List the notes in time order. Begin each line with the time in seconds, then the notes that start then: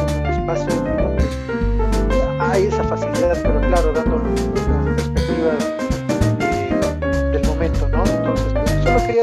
Already playing: D2 D5
0.00 D4
0.07 snare, hi-hat pedal
0.25 F5
0.29 F4
0.38 G1, brush sweep, kick
0.55 D5
0.60 D4
0.67 F3 G#3 B3 D4 C5, snare, hi-hat pedal
0.72 C4
0.86 B1 D#5
0.90 D#4
0.98 C2 E3 G3 A3 D4 D5, brush sweep, kick
1.18 C5, kick, ride
1.22 C4
1.31 hi-hat pedal
1.49 A#3 A#4
1.61 G1, brush sweep, kick
1.79 A4
1.84 A3
1.91 E3 G3 A3 D4, snare, hi-hat pedal
2.10 C5, snare
2.15 C4
2.22 D2, brush sweep, kick
2.41 A#3 A#4
2.53 snare, hi-hat pedal
2.72 A3 A4
2.83 A1, brush sweep, kick
3.02 D5
3.06 D4
3.13 C5, snare, hi-hat pedal
3.17 C4
3.24 C2
3.33 F#1 D#4 D#5, snare
3.44 G1 F3 A3 A#3 C4 D5, brush sweep, kick
3.48 D4
3.63 C5
3.67 C4
3.75 snare, hi-hat pedal
3.94 A#3 A#4, muted upright bass stroke, snare
4.06 A#1 F3 A3 A#3 C4, brush sweep, kick
4.25 G3 G4
4.36 snare, hi-hat pedal
4.55 C#2 G#3 G#4, snare
4.67 D2 F3 G#3 C4 D4, brush sweep, kick
4.86 A#3 A#4
4.98 snare, hi-hat pedal
5.16 B3 B4, kick, ride
5.28 G2 F3 A#3 B3 F4, brush sweep
5.49 A#3 A#4
5.59 D#4 D#5, snare, hi-hat pedal
5.79 C4 C5, snare
5.89 C3, brush sweep, kick, snare
6.09 D#3 G3 A#3 D4 D5, snare
6.20 A2 D#4 D#5, kick, snare, hi-hat pedal
6.40 F4 F5, muted upright bass stroke, snare
6.51 G2, brush sweep, kick, snare
6.69 D#3 G3 A#3 C4 D#4 D#5, muted upright bass stroke
6.82 D#2 D4 D5, kick, snare, hi-hat pedal
7.02 C#4 C#5
7.12 C#2, brush sweep, kick, snare
7.43 B1, kick, snare, hi-hat pedal
7.62 kick
7.73 F#1, brush sweep, snare
7.93 A#3 A#4
8.04 A#1 E3 G#3 A#3 C#4 D#4 D#5, kick, snare, hi-hat pedal
8.26 C4 C5
8.35 G#1, brush sweep, kick, snare
8.56 D4 D5
8.66 G1 D#4 D#5, kick, snare, hi-hat pedal
8.86 F4 F5, snare
8.97 A#1, brush sweep, kick, snare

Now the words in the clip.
un espacio de opinión, pues hay esa facilidad, pero claro, dando las perspectivas eh, del momento, ¿no? Entonces, pues, solo quería